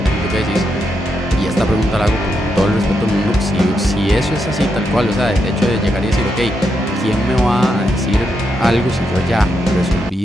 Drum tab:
CC |----------------|----------------|----------------|x---------------|
RD |x-x-x-x-x-x-x-x-|x-x-x-x-x-x-x-x-|x-x-x-x-x-x-x-x-|--x-x-x-x-x-x-x-|
SD |-o--o-------o---|----o-------o---|-o--o-------o---|-o--o-------o---|
BD |o---------o---o-|o---------o---o-|o---------o---o-|o---------o---o-|

CC |----------------|
RD |x-x-x-x-x-x-x-x-|
SD |-o--o-------o---|
BD |o---------o---o-|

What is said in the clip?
el punto que decís. Y esta pregunta la hago con todo el respeto del mundo. Si, si eso es así, tal cual, o sea, el hecho de llegar y decir, ok, ¿quién me va a decir algo si yo ya resolví